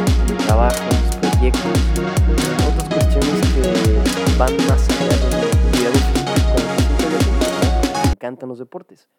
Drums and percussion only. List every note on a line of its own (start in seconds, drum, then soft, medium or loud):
0.07 kick loud
0.07 snare soft
0.07 closed hi-hat medium
0.28 closed hi-hat medium
0.39 snare soft
0.49 kick medium
0.49 closed hi-hat medium
0.70 closed hi-hat medium
0.74 closed hi-hat medium
0.77 closed hi-hat medium
0.91 kick medium
0.91 snare medium
0.91 closed hi-hat medium
1.12 closed hi-hat medium
1.23 snare soft
1.33 kick loud
1.33 closed hi-hat medium
1.54 snare medium
1.54 closed hi-hat medium
1.75 kick medium
1.75 snare medium
1.75 closed hi-hat medium
1.96 closed hi-hat medium
2.17 kick loud
2.17 closed hi-hat medium
2.38 snare medium
2.38 closed hi-hat soft
2.42 closed hi-hat medium
2.45 closed hi-hat medium
2.59 kick medium
2.59 snare medium
2.59 closed hi-hat medium
2.80 closed hi-hat medium
3.01 kick loud
3.01 closed hi-hat medium
3.22 snare medium
3.22 closed hi-hat medium
3.43 kick medium
3.43 snare medium
3.43 closed hi-hat medium
3.64 closed hi-hat medium
3.75 snare medium
3.85 kick medium
3.85 closed hi-hat medium
4.06 snare medium
4.06 closed hi-hat soft
4.09 closed hi-hat medium
4.13 closed hi-hat medium
4.27 kick medium
4.27 snare medium
4.27 closed hi-hat medium
4.48 closed hi-hat medium
4.59 snare medium
4.69 kick loud
4.69 closed hi-hat medium
4.89 snare medium
4.89 closed hi-hat medium
5.10 kick medium
5.10 snare medium
5.10 closed hi-hat medium
5.32 closed hi-hat medium
5.52 kick medium
5.52 closed hi-hat medium
5.73 snare medium
5.73 closed hi-hat soft
5.77 closed hi-hat medium
5.80 closed hi-hat medium
5.94 kick medium
5.94 snare medium
5.94 closed hi-hat medium
6.15 snare medium
6.15 closed hi-hat medium
6.36 kick loud
6.36 snare medium
6.36 closed hi-hat medium
6.57 snare medium
6.57 closed hi-hat medium
6.78 kick medium
6.78 snare medium
6.78 closed hi-hat medium
6.99 snare medium
6.99 closed hi-hat medium
7.20 kick medium
7.20 snare medium
7.20 closed hi-hat medium
7.41 snare medium
7.41 closed hi-hat soft
7.45 closed hi-hat medium
7.48 closed hi-hat medium
7.62 kick medium
7.62 snare medium
7.62 closed hi-hat medium
7.83 snare medium
7.83 closed hi-hat medium
8.04 kick medium
8.04 snare medium
8.04 closed hi-hat medium